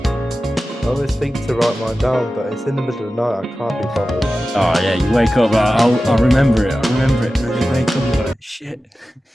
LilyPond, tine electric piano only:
\new Staff \with { instrumentName = "Tine electric piano" } { \time 4/4 \key bes \minor \tempo 4 = 115 << { r1 | r2. <ees'' aes''>8 <c'' f''>16 <aes' des''>16~ | <aes' des''>16 r2. r8. | r1 | } \\ { <bes des' aes' des''>1 | <bes des' aes' bes'>2~ <bes des' aes' bes'>8 r4. | <bes des' f' aes' c''>1 | <bes des' f' aes' des''>2~ <bes des' f' aes' des''>8 <bes c' des' f' aes' des''>4. | } >> }